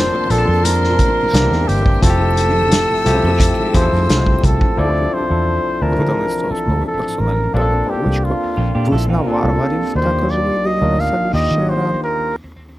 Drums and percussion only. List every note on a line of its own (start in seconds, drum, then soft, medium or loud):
0.30 closed hi-hat medium
0.65 closed hi-hat loud
0.84 snare soft
0.99 kick medium
0.99 closed hi-hat medium
1.34 snare loud
1.34 closed hi-hat medium
1.53 snare soft
1.69 closed hi-hat medium
1.86 kick medium
2.03 kick medium
2.03 closed hi-hat medium
2.37 closed hi-hat medium
2.71 snare loud
2.71 closed hi-hat medium
3.06 closed hi-hat medium
3.40 kick loud
3.40 closed hi-hat loud
3.74 kick medium
3.74 closed hi-hat medium
4.09 snare loud
4.09 closed hi-hat medium
4.26 kick medium
4.44 kick loud
4.44 closed hi-hat medium
4.61 kick medium